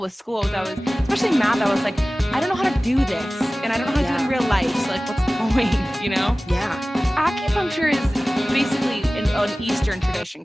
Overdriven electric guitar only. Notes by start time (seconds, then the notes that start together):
0.43 G#3
0.65 D#4
0.87 C#4
1.21 F#4
1.31 G#3
1.65 C#4
1.75 C#4
1.98 D#4
2.20 G#3
2.42 D#4
2.64 C#4
2.98 F#4
3.08 G#3
3.42 C#4
3.53 C#4
3.74 D#4
3.96 C#4
4.18 G#4
4.41 F#4
4.74 B4
4.85 C#4
5.18 F#4
5.28 F#4
5.51 G#4
5.73 C#4
5.95 G#4
6.17 F#4
6.50 B4
6.61 C#4
6.95 F#4
7.05 F#4
7.27 G#4
7.49 G#3
7.71 D#4
7.93 C#4
8.27 F#4
8.37 G#3
8.71 C#4
8.82 C#4
9.03 D#4
9.26 G#3
9.47 D#4
9.69 C#4
10.03 F#4
10.13 G#3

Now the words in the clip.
with school was i was especially math i was like i don't know how to do this and i don't know how to yeah. do it in real life so like what's the point you know yeah acupuncture is basically an, an eastern tradition